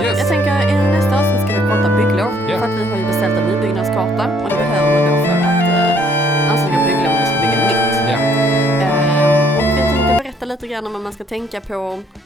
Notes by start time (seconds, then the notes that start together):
0.03 G2 A#4 D5
0.23 C5
0.41 D5
0.59 A#4
0.76 D4 E4 G4 C5
1.12 D5
1.49 G#2 D4 E4 B4 E5
1.68 C#5
1.86 B4
2.24 A2 A4
3.01 D4 F4 A4 D5
3.75 C#4 E4 A4 E5
4.14 F5
4.46 A3 F4 A4 D5
4.50 D3 D5
4.57 C5
4.64 D5
5.23 F3 E5
5.42 G5
5.60 F5
5.94 D3 E4 A#4 G5
6.65 A3 E4 A4
6.69 C#3 A5
7.06 G5
7.42 A#2
8.14 C#3 E5
8.83 A3 F4 A4
8.87 D3 D5
9.59 D2 E5
9.96 F5